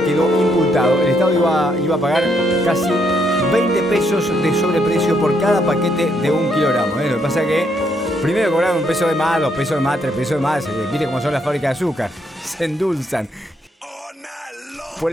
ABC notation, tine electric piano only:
X:1
M:4/4
L:1/16
Q:1/4=116
K:Fphr
V:1 name="Tine electric piano"
[G,CEF=A] [G,CEFA] [G,CEF_A=A]4 [G,CEFGA]4 [G,CEFA]6 | z [G,B,DFB] [G,B,DFB]4 [G,B,DFB]4 [G,B,DFB]4 [F,A,CEA]2- | [F,A,CEA] [F,A,CEA] [F,A,CEA]4 [F,A,CEGA]4 [F,A,CEA]6 | [A,CDEB]4 [A,CDEB]4 [A,B,DEB]4 [A,CDEB]2 [G,EF=A]2- |
[G,EF=A]4 [G,EFA]4 [G,EFA]4 [G,EFA]4 | [G,DFB]4 [G,DFB]4 [F,G,DB]4 [G,DFB]2 [A,EFc]2- | [A,EFc]4 [A,EFc]4 [A,EFc]4 [A,EF_c=c]4 |]